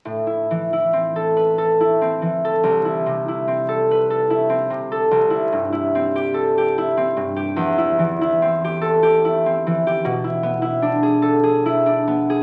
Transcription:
\new Staff \with { instrumentName = "Harp" } { \time 6/8 \key a \minor \tempo 4. = 48 << { r4. b'8 r4 | r4. b'8 r4 | r4. a'8 r4 | r4. a'8 r4 |
r4. a'8 r4 | } \\ { a,16 e'16 e16 e'16 c'16 a'8 a'16 e'16 c'16 e16 a'16 | c,16 e'16 c16 e'16 c'16 a'8 a'16 e'16 c'16 c16 a'16 | c,16 e'16 g,16 e'16 c'16 g'8 g'16 e'16 c'16 g,16 g'16 | e,16 e'16 e16 e'16 c'16 g'8 g'16 e'16 c'16 e16 g'16 |
b,16 e'16 b16 e'16 d'16 gis'8 gis'16 e'16 d'16 b16 gis'16 | } >> }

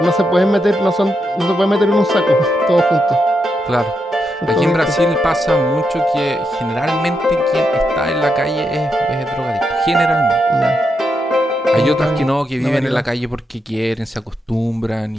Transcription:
<<
  \new Staff \with { instrumentName = "Charango" } { \time 2/4 \key f \major \tempo 4 = 88 <a' c'' f''>8 <a' c'' f''>16 <c'' f''>16 <a' c'' f''>8 <a' c'' f''>16 <c'' f''>16 | <e' g' c'' e'' c'''>8 <e' c'' e'' c'''>16 <e' e'' c'''>16 <e' g' c'' e'' c'''>8 <e' c'' e'' c'''>16 <e' e'' c'''>16 | <a' c'' f''>8 <a' c'' f''>16 <c'' f''>16 <a' c'' f''>8 <a' c'' f''>16 <c'' f''>16 | <a' d'' f''>8 <a' d'' f''>16 <d'' f''>16 <a' d'' f''>8 <a' d'' f''>16 <d'' f''>16 |
<a' c'' f''>8 <a' c'' f''>16 <c'' f''>16 <a' c'' f''>8 <a' c'' f''>16 <c'' f''>16 | <e' g' c'' e'' g''>8 <e' c'' e'' g''>16 <e' c'' g''>16 <e' g' c'' e'' g''>8 <e' c'' e'' g''>16 <e' c'' g''>16 | <a' d'' f''>8 <a' d'' f''>16 <d'' f''>16 <a' d'' f''>8 <a' d'' f''>16 <d'' f''>16 | <bes' d'' f''>8 <bes' d'' f''>16 <d'' f''>16 <bes' d'' f''>8 <bes' d'' f''>16 <d'' f''>16 |
<e' g' c'' e'' g''>8 <e' c'' e'' g''>16 <e' c'' g''>16 <e' g' c'' e'' g''>8 <e' c'' e'' g''>16 <e' c'' g''>16 | }
  \new Staff \with { instrumentName = "Harp" } { \time 2/4 \key f \major c''4. r8 | r8 a'16 c''16 d''16 c''16 d''16 e''16 | f''4. r8 | r8 a'16 c''16 d''16 c''16 d''16 d''16 |
c''4. r8 | r8 c''16 d''16 e''16 e''16 c''16 d''16~ | d''4. r8 | g''8 f''4 e''8~ |
e''8 c''8 c''8. r16 | }
>>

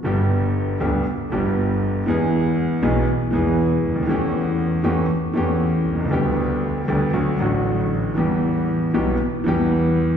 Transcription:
<<
  \new Staff \with { instrumentName = "Grand piano" } { \clef bass \time 4/4 \key g \major \tempo 4 = 118 << { <g,, g, d g b g'>4. <d, d g b g'>8 r8 <g,, g, d g b g'>4. | <e, e gis b gis'>4. <b,, b, e gis b gis'>8 r8 <e, e gis b gis'>4. | <e, e a cis' g'>4. <e, e a cis' g'>8 r8 <e, e a cis' g'>4. | <d, d g b g'>4. <d, d g b g'>8 <d, d fis a fis'>8 <a,, a, d fis a fis'>4. |
<e, e g b g'>4. <b,, b, e g b g'>8 r8 <e, e g b g'>4. | } \\ { r1 | r2. r8 r32 cis,32 d,32 ees,32 | r2. r8 r32 b,,32 c,32 cis,32 | r1 |
r1 | } >> }
  \new Staff \with { instrumentName = "Double bass" } { \clef bass \time 4/4 \key g \major g,,4. d,8 r8 g,,4. | e,4. b,,8 r8 e,4 d,8 | e,4. e,8 r8 e,4 c,8 | d,4. d,8 d,8 a,,4. |
e,4. b,,8 r8 e,4. | }
>>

